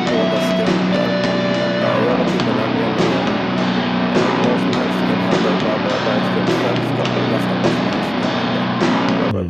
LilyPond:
<<
  \new Staff \with { instrumentName = "Lead electric guitar" } { \time 4/4 \key b \minor \tempo 4 = 103 e''4 r8 d''2 r8 | r1 | r1 | r1 | }
  \new Staff \with { instrumentName = "Distorted electric guitar" } { \clef bass \time 4/4 \key b \minor <b,, fis, b,>4. <b,, fis, b,>4. <b,, fis, b,>4 | <b,, fis, b,>4. <b,, fis, b,>4. <b,, fis, b,>4 | <b,, fis, b,>4. <b,, fis, b,>4. <b,, fis, b,>4 | <b,, fis, b,>4. <b,, fis, b,>4. <b,, fis, b,>4 | }
  \new Staff \with { instrumentName = "Distorted electric guitar" } { \clef bass \time 4/4 \key b \minor <b,, fis, b,>2.~ <b,, fis, b,>8 <b,, fis, b,>8 | <b,, fis, b,>1 | <b,, fis, b,>1 | <b,, fis, b,>1 | }
  \new Staff \with { instrumentName = "Picked electric bass" } { \clef bass \time 4/4 \key b \minor b,,,4 d,,4 fis,,4 a,,4 | b,,,4 e,,4 fis,,4 a,,4 | b,,,4 fis,,8 d,,8 e,,8 d,,8 b,,,4 | b,,,4 e,,4 fis,,4 a,,4 | }
  \new DrumStaff \with { instrumentName = "Drums" } \drummode { \time 4/4 <bd cymr>8 cymr16 bd16 <cymr sn>8 <bd cymr>8 <bd cymr>8 cymr8 tommh8 toml16 sn16 | <cymc bd>4 <cymc sn>8 bd8 cymc4 <cymc sn>8 bd8 | <cymc bd>4 <cymc sn>8 bd8 cymc4 <cymc sn>8 bd8 | <cymc bd>4 <cymc sn>8 bd8 cymc4 <cymc sn>8 bd8 | }
>>